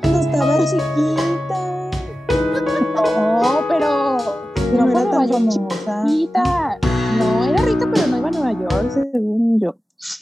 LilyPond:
<<
  \new Staff \with { instrumentName = "Grand piano" } { \time 6/8 \key b \major \tempo 4. = 53 e''8 dis''8 cis''8 cis''4 r8 | b'8 cis''8 b'8 gis'8 gis'4 | ais'2 r4 | r2. | }
  \new Staff \with { instrumentName = "Grand piano" } { \clef bass \time 6/8 \key b \major <cis gis e'>8 r2 r8 | <e gis dis'>8 r2 r8 | <fis ais cis'>2. | <b,, b,>8 fis8 dis'4. b8 | }
  \new DrumStaff \with { instrumentName = "Drums" } \drummode { \time 6/8 <hh bd>8 hh8 hh8 <hh ss>8 hh8 <hh bd>8 | <hh bd>8 hh8 hh8 <hh ss>8 hh8 hh8 | <hh bd>8 hh8 hh8 <hh ss>8 hh8 <hh bd>8 | <cymc bd>8 hh8 <hh bd>8 <hh sn>8 hh8 <hh bd>8 | }
>>